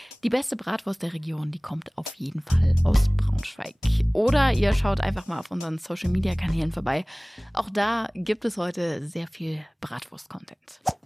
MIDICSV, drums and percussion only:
0, 0, Header, 1, 2, 480
1, 0, Start_track
1, 0, Key_signature, 1, "minor"
1, 0, Tempo, 884695
1, 1117, Time_signature, 4, 2, 24, 8
1, 5926, End_track
2, 0, Start_track
2, 0, Title_t, "Drums"
2, 59, Note_on_c, 9, 42, 51
2, 113, Note_off_c, 9, 42, 0
2, 1118, Note_on_c, 9, 42, 93
2, 1172, Note_off_c, 9, 42, 0
2, 1356, Note_on_c, 9, 42, 63
2, 1410, Note_off_c, 9, 42, 0
2, 1503, Note_on_c, 9, 42, 47
2, 1557, Note_off_c, 9, 42, 0
2, 1597, Note_on_c, 9, 36, 96
2, 1600, Note_on_c, 9, 42, 68
2, 1605, Note_on_c, 9, 37, 98
2, 1651, Note_off_c, 9, 36, 0
2, 1654, Note_off_c, 9, 42, 0
2, 1659, Note_off_c, 9, 37, 0
2, 1837, Note_on_c, 9, 42, 83
2, 1891, Note_off_c, 9, 42, 0
2, 1983, Note_on_c, 9, 42, 52
2, 2037, Note_off_c, 9, 42, 0
2, 2077, Note_on_c, 9, 42, 78
2, 2132, Note_off_c, 9, 42, 0
2, 2320, Note_on_c, 9, 42, 85
2, 2374, Note_off_c, 9, 42, 0
2, 2465, Note_on_c, 9, 42, 53
2, 2519, Note_off_c, 9, 42, 0
2, 2559, Note_on_c, 9, 36, 98
2, 2561, Note_on_c, 9, 42, 63
2, 2565, Note_on_c, 9, 37, 92
2, 2613, Note_off_c, 9, 36, 0
2, 2615, Note_off_c, 9, 42, 0
2, 2619, Note_off_c, 9, 37, 0
2, 2804, Note_on_c, 9, 46, 66
2, 2858, Note_off_c, 9, 46, 0
2, 2946, Note_on_c, 9, 42, 52
2, 3000, Note_off_c, 9, 42, 0
2, 3040, Note_on_c, 9, 42, 92
2, 3095, Note_off_c, 9, 42, 0
2, 3279, Note_on_c, 9, 42, 62
2, 3333, Note_off_c, 9, 42, 0
2, 3424, Note_on_c, 9, 42, 50
2, 3478, Note_off_c, 9, 42, 0
2, 3518, Note_on_c, 9, 36, 114
2, 3521, Note_on_c, 9, 42, 64
2, 3526, Note_on_c, 9, 37, 95
2, 3572, Note_off_c, 9, 36, 0
2, 3575, Note_off_c, 9, 42, 0
2, 3580, Note_off_c, 9, 37, 0
2, 3759, Note_on_c, 9, 42, 76
2, 3813, Note_off_c, 9, 42, 0
2, 3903, Note_on_c, 9, 42, 47
2, 3957, Note_off_c, 9, 42, 0
2, 4003, Note_on_c, 9, 38, 49
2, 4058, Note_off_c, 9, 38, 0
2, 4242, Note_on_c, 9, 38, 64
2, 4296, Note_off_c, 9, 38, 0
2, 4477, Note_on_c, 9, 36, 98
2, 4482, Note_on_c, 9, 38, 72
2, 4531, Note_off_c, 9, 36, 0
2, 4536, Note_off_c, 9, 38, 0
2, 4626, Note_on_c, 9, 38, 70
2, 4681, Note_off_c, 9, 38, 0
2, 4721, Note_on_c, 9, 38, 92
2, 4775, Note_off_c, 9, 38, 0
2, 4865, Note_on_c, 9, 38, 75
2, 4919, Note_off_c, 9, 38, 0
2, 5926, End_track
0, 0, End_of_file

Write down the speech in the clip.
Die beste Bratwurst der Region, die kommt auf jeden Fall aus Braunschweig. Oder ihr schaut einfach mal auf unseren Social Media Kanälen vorbei. Auch da gibt es heute sehr viel Bratwurst-Content.